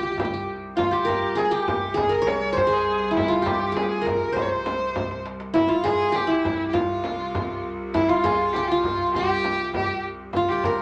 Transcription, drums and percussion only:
0.18 darbuka dum, frame drum
0.78 darbuka dum, frame drum
1.08 frame drum
1.38 darbuka tek, frame drum
1.68 frame drum, darbuka dum
1.97 frame drum, darbuka dum
2.27 darbuka tek, frame drum
2.57 frame drum, darbuka dum
3.17 frame drum, darbuka dum
3.46 frame drum, darbuka dum
3.76 darbuka tek, frame drum
4.06 darbuka dum, frame drum
4.21 darbuka ka
4.36 darbuka dum, frame drum
4.66 darbuka tek, frame drum
4.96 darbuka tek, frame drum
5.11 darbuka ka
5.26 darbuka tek
5.40 darbuka ka
5.55 frame drum, darbuka dum
5.85 frame drum, darbuka dum
6.15 darbuka tek, frame drum
6.45 frame drum, darbuka dum
6.74 frame drum, darbuka dum
7.04 darbuka tek, frame drum
7.35 darbuka dum, frame drum
7.94 darbuka dum, frame drum
8.25 darbuka dum, frame drum
8.54 darbuka tek, frame drum
8.83 darbuka dum, frame drum
9.14 darbuka dum, frame drum
9.44 darbuka tek, frame drum
9.74 darbuka dum, frame drum
10.33 frame drum, darbuka dum
10.63 darbuka dum, frame drum

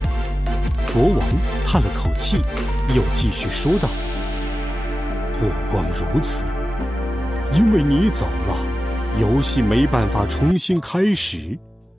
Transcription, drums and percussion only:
0.04 kick, closed hi-hat
0.25 closed hi-hat
0.46 closed hi-hat
0.68 kick, closed hi-hat
0.71 closed hi-hat
0.75 closed hi-hat
0.89 snare, closed hi-hat
1.10 closed hi-hat
1.31 kick, closed hi-hat
1.52 closed hi-hat
1.57 closed hi-hat
1.73 kick, closed hi-hat
1.94 closed hi-hat
2.05 kick
2.15 closed hi-hat
2.37 kick, closed hi-hat
2.40 closed hi-hat
2.44 closed hi-hat
2.58 snare, closed hi-hat
2.79 closed hi-hat
2.89 snare
3.00 closed hi-hat
3.21 kick, closed hi-hat
3.26 closed hi-hat
3.32 closed hi-hat
3.37 closed hi-hat
3.42 crash

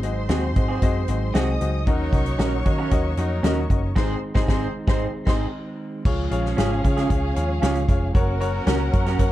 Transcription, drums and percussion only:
0.03 closed hi-hat
0.29 snare, closed hi-hat
0.56 kick, closed hi-hat
0.82 kick, closed hi-hat
1.08 closed hi-hat
1.35 snare, closed hi-hat
1.61 closed hi-hat
1.87 kick, closed hi-hat
2.13 kick, closed hi-hat
2.26 closed hi-hat
2.39 snare, closed hi-hat
2.65 kick, closed hi-hat
2.91 kick, closed hi-hat
3.17 closed hi-hat
3.44 snare, closed hi-hat
3.70 kick, closed hi-hat
3.96 kick, snare, crash
4.35 kick, snare
4.48 kick, snare
4.88 kick, snare
5.27 kick, snare, crash
6.05 kick, crash
6.31 closed hi-hat
6.45 snare
6.58 snare, closed hi-hat
6.84 kick, closed hi-hat
6.97 snare, closed hi-hat
7.10 kick, closed hi-hat
7.36 closed hi-hat
7.63 snare, closed hi-hat
7.75 closed hi-hat
7.89 kick, closed hi-hat
8.15 kick, closed hi-hat
8.41 closed hi-hat
8.67 snare, closed hi-hat
8.93 kick, closed hi-hat
9.06 snare, closed hi-hat
9.19 kick, closed hi-hat

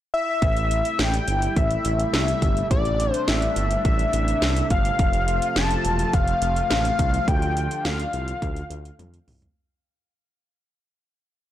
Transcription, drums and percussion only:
0.42 kick, closed hi-hat
0.57 closed hi-hat
0.71 closed hi-hat
0.85 closed hi-hat
0.99 snare, closed hi-hat
1.14 closed hi-hat
1.28 closed hi-hat
1.42 closed hi-hat
1.56 kick, closed hi-hat
1.71 closed hi-hat
1.85 closed hi-hat
2.00 closed hi-hat
2.14 snare, closed hi-hat
2.28 closed hi-hat
2.42 kick, closed hi-hat
2.57 closed hi-hat
2.71 kick, closed hi-hat
2.85 closed hi-hat
3.00 closed hi-hat
3.14 closed hi-hat
3.28 snare, closed hi-hat
3.42 closed hi-hat
3.56 closed hi-hat
3.71 closed hi-hat
3.85 kick, closed hi-hat
3.99 closed hi-hat
4.13 closed hi-hat
4.28 closed hi-hat
4.42 snare, closed hi-hat
4.56 closed hi-hat
4.70 kick, closed hi-hat
4.85 closed hi-hat
4.99 kick, closed hi-hat
5.13 closed hi-hat
5.28 closed hi-hat
5.42 closed hi-hat
5.56 snare, closed hi-hat
5.71 closed hi-hat
5.85 closed hi-hat
5.99 closed hi-hat
6.13 kick, closed hi-hat
6.28 closed hi-hat
6.42 closed hi-hat
6.56 closed hi-hat
6.71 snare, closed hi-hat
6.85 closed hi-hat
6.99 kick, closed hi-hat
7.14 closed hi-hat
7.28 kick, closed hi-hat
7.42 closed hi-hat
7.57 closed hi-hat
7.71 closed hi-hat
7.85 snare, closed hi-hat
8.00 closed hi-hat
8.13 closed hi-hat
8.28 closed hi-hat
8.42 kick, closed hi-hat
8.56 closed hi-hat
8.71 closed hi-hat
8.85 closed hi-hat
8.99 closed hi-hat, high tom
9.14 closed hi-hat
9.28 mid tom, open hi-hat
9.42 closed hi-hat, floor tom

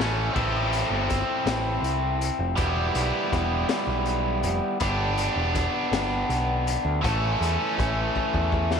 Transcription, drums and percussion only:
0.00 snare
0.36 kick, crash
0.73 closed hi-hat
1.10 kick, closed hi-hat
1.47 snare, closed hi-hat
1.84 closed hi-hat
2.21 closed hi-hat
2.57 kick, closed hi-hat
2.95 closed hi-hat
3.33 kick, closed hi-hat
3.69 snare, closed hi-hat
4.06 closed hi-hat
4.43 closed hi-hat
4.80 kick, closed hi-hat
5.18 closed hi-hat
5.55 kick, closed hi-hat
5.93 snare, closed hi-hat
6.30 closed hi-hat
6.67 closed hi-hat
7.04 kick, closed hi-hat
7.42 closed hi-hat
7.79 kick, closed hi-hat
8.16 kick
8.34 kick
8.52 kick
8.71 snare

